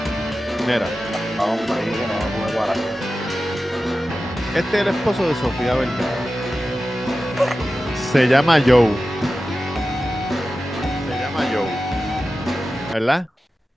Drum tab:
CC |----------------|----------------|x---------------|----------------|
RD |x-x-x-x-x-x-x-x-|x-x-x-x-x-x-----|----------------|----------------|
HH |----------------|----------------|----o---o---o---|o---o---o---o---|
SD |---oo------oo---|---oo------oo---|----o-------oo-o|----o-------oo-o|
T2 |----------------|--------------o-|----------------|----------------|
FT |----------------|---------------o|----------------|----------------|
BD |o---------------|o---------------|o-------o-o-----|o-------o-o-----|

CC |----------------|----------------|
RD |----------------|----------------|
HH |o---o---o---o---|o---o---o---o---|
SD |----o-------oo-o|----o-------oo-o|
T2 |----------------|----------------|
FT |----------------|----------------|
BD |o-------o-o-----|o-------o-o-----|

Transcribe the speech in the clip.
Mira, andaba con prisa y no me pude parar. este es el esposo de Sofía Vergara. Se llama Joe. Se llama Joe. ¿Verdad?